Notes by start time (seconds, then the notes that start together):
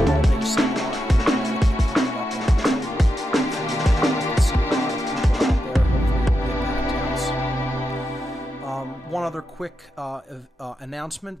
Already playing: A3 E4
0.05 D2 D3 C#4 F#4 A5, closed hi-hat, high bongo
0.15 closed hi-hat
0.24 kick, closed hi-hat
0.41 closed hi-hat
0.58 snare, closed hi-hat
0.76 snare, closed hi-hat
0.93 snare, closed hi-hat
1.10 kick, closed hi-hat
1.19 snare
1.27 snare, closed hi-hat
1.45 closed hi-hat
1.53 closed hi-hat
1.62 kick, closed hi-hat
1.79 kick, closed hi-hat
1.88 closed hi-hat
1.96 snare, closed hi-hat
2.05 closed hi-hat
2.14 closed hi-hat
2.31 closed hi-hat
2.40 snare
2.48 kick, closed hi-hat
2.57 snare
2.65 snare, closed hi-hat
2.82 D#3 A#3 D4 F4 G4, closed hi-hat
2.91 closed hi-hat
3.00 kick, closed hi-hat
3.17 closed hi-hat
3.34 snare, closed hi-hat
3.51 snare, closed hi-hat
3.69 closed hi-hat
3.78 snare
3.85 kick, snare, closed hi-hat
3.95 snare
4.03 snare, closed hi-hat
4.21 closed hi-hat
4.37 kick, closed hi-hat
4.55 kick
4.72 snare, closed hi-hat
4.81 closed hi-hat
4.89 closed hi-hat
4.98 closed hi-hat
5.07 closed hi-hat
5.15 snare
5.23 kick, closed hi-hat
5.33 snare
5.40 snare, closed hi-hat
5.50 kick
5.75 C3 B3 D4 E4 G4, kick, impact
6.27 kick